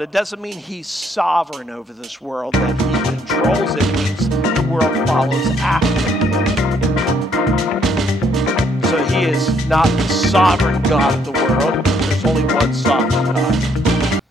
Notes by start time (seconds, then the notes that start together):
0.52 closed hi-hat
1.02 closed hi-hat
1.53 closed hi-hat
2.04 closed hi-hat
2.54 C2 F3 G3 A#3 D4 D#4 G4 A#4, kick, closed hi-hat, claves, shekere
2.69 closed hi-hat
2.79 F3 D4 D#4 A#4, closed hi-hat, high conga, shekere
2.93 F3 A#3 D#4 G4, snare, high conga, claves, shekere
3.04 C3, closed hi-hat, shekere
3.18 closed hi-hat
3.30 F3 A#3 D4 D#4 G4 A#4, muted fingered electric bass stroke, closed hi-hat, claves, shekere
3.44 C2 D#3, closed hi-hat, high conga
3.54 closed hi-hat, claves, shekere
3.69 D#3, muted fingered electric bass stroke
3.80 G2 F3 D4 D#4 A#4, kick, snare, closed hi-hat, high conga, shekere
3.94 G3, kick, snare, shekere
4.05 closed hi-hat, claves, shekere
4.19 C2 F3, closed hi-hat, high conga
4.31 D4 D#4 A#4, closed hi-hat, shekere
4.44 F3 G3 A#3 D#4 A#4, closed hi-hat, high conga, shekere
4.55 C3 D#3, kick, closed hi-hat, claves, shekere
4.80 F3 A#3 D4 D#4 G4 A#4, closed hi-hat, high conga, shekere
4.95 closed hi-hat, high conga, claves, shekere
5.05 C3, closed hi-hat, shekere
5.21 closed hi-hat
5.31 D4 A#4 A#5, muted clean electric guitar stroke, open hi-hat, claves, shekere
5.44 C2 D#3, high conga
5.57 G5, snare, closed hi-hat, claves, shekere
5.71 D#3, closed hi-hat
5.81 A#1 F3 D4 D#4 A#4 D#5, kick, snare, closed hi-hat, high conga, shekere
5.96 G3, kick, snare, closed hi-hat, shekere
6.06 G3 A#3 D4 D#4 D#5, muted clean electric guitar stroke, closed hi-hat, claves, shekere
6.21 G2 F3 D#4 A#4, kick, closed hi-hat, high conga
6.31 F3 A#3 D4 D#4 G4 A#4, closed hi-hat, shekere
6.46 G3, kick, snare, high conga, shekere
6.57 C2 F3 G3 A#3 D#4 F4, kick, closed hi-hat, claves, shekere
6.71 closed hi-hat
6.81 F3 D4 D#4 A#4, closed hi-hat, high conga, shekere
6.96 F3 A#3 D#4 G4, snare, claves, shekere
7.07 C3 G3 D4 A#4, muted clean electric guitar stroke, closed hi-hat, shekere
7.21 closed hi-hat
7.32 F3 A#3 D4 D#4 F4 A#4, muted fingered electric bass stroke, closed hi-hat, claves, shekere
7.47 C2 D#3, closed hi-hat, high conga
7.58 closed hi-hat, claves, shekere
7.71 G3, muted fingered electric bass stroke
7.82 G2 F3 D4 D#4 A#4, kick, snare, closed hi-hat, high conga, shekere
7.97 G3, kick, snare, shekere
8.08 G3, closed hi-hat, claves, shekere
8.22 C2 F3, closed hi-hat, high conga
8.33 D4 D#4 A#4, snare, closed hi-hat, shekere
8.46 F3 G3 A#3 D#4 G4, closed hi-hat, shekere
8.57 C3 G3, kick, closed hi-hat, claves, shekere
8.83 F3 A#3 D4 D#4 G4 A#4, snare, closed hi-hat, high conga, shekere
8.98 closed hi-hat, claves, shekere
9.08 C3, closed hi-hat, shekere
9.23 closed hi-hat
9.33 D4 D#4 A#4, open hi-hat, claves, shekere
9.48 C2 D#3, high conga
9.58 closed hi-hat, claves, shekere
9.73 D#3, closed hi-hat
9.84 A#1 F3 D4 D#4 A#4, kick, snare, closed hi-hat, high conga, shekere
9.98 G3, kick, snare, closed hi-hat, shekere
10.09 G3 D4 D#4 A#4, muted clean electric guitar stroke, closed hi-hat, claves, shekere
10.23 G2 F3 D#4 G4, kick, closed hi-hat, high conga
10.34 F3 A#3 D4 D#4 G4 A#4, closed hi-hat, shekere
10.49 G3, kick, snare, shekere
10.59 C2 F3 G3 A#3 D#4 G4, kick, closed hi-hat, claves, shekere
10.74 closed hi-hat
10.84 F3 D4 D#4 A#4, closed hi-hat, high conga, shekere
10.98 F3 A#3 D#4 G4, snare, high conga, claves, shekere
11.10 C3, closed hi-hat, shekere
11.24 closed hi-hat
11.34 F3 A#3 D#4 G4 A#4, muted fingered electric bass stroke, snare, closed hi-hat, claves, shekere
11.48 C2 D#3, closed hi-hat, high conga
11.60 closed hi-hat, high conga, claves, shekere
11.74 D#3, muted fingered electric bass stroke
11.85 G2 F3 D4 D#4 A#4, kick, snare, closed hi-hat, high conga, shekere
11.99 G3, kick, snare, shekere
12.11 G3, closed hi-hat, claves, shekere
12.24 C2 F3, snare, closed hi-hat, high conga
12.35 D4 D#4 A#4, closed hi-hat, shekere
12.49 F3 G3 A#3 D#4 F4, closed hi-hat, shekere
12.60 C3 A#3, kick, closed hi-hat, claves, shekere
12.85 F3 A#3 D4 D#4 F4 A#4, closed hi-hat, high conga, shekere
12.99 closed hi-hat, high conga, claves, shekere
13.10 C3, snare, closed hi-hat, shekere
13.25 closed hi-hat
13.36 D4 D#4 A#4, open hi-hat, claves, shekere
13.49 C2 D#3, snare, high conga
13.61 snare, closed hi-hat, claves, shekere
13.75 D#3, closed hi-hat
13.85 A#1 F3 D4 D#4 A#4 G5, kick, snare, closed hi-hat, high conga, shekere
14.00 G3, kick, snare, closed hi-hat, shekere
14.11 G3 D4 D#4 F5, muted clean electric guitar stroke, closed hi-hat, claves, shekere